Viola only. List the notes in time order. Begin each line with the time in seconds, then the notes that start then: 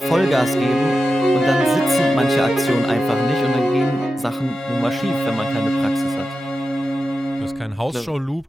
Already playing: G#4
0.14 A#4
0.23 G#4
0.32 F4
0.51 F#4
0.61 G#4
1.21 F#4
1.41 F4
1.60 D#4
1.80 C#4
1.98 F4
2.18 G#4
2.28 G#4
2.48 A#4
2.56 G#4
2.67 F4
2.86 F#4
2.95 G#4
3.58 F#4
3.80 F4
4.01 D#4
4.26 C#4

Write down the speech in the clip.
Vollgas geben und dann sitzen manche Aktionen einfach nicht und dann gehen Sachen nun mal schief, wenn man keine Praxis hat. Du hast keinen House-Show-Loop,